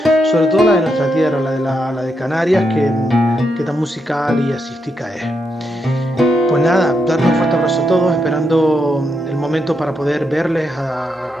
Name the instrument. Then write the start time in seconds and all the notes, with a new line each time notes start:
steel-string acoustic guitar
0.05 F2 D#4
0.58 F4
0.86 F3 C4
1.69 C3
2.53 A2
3.10 A#2
3.38 C3 A#3
4.28 E3 A#3
5.21 A#2
5.84 C3
6.17 C#3 B3 D#4 F4
7.17 C3 E3
7.22 A#3 D4
7.26 E4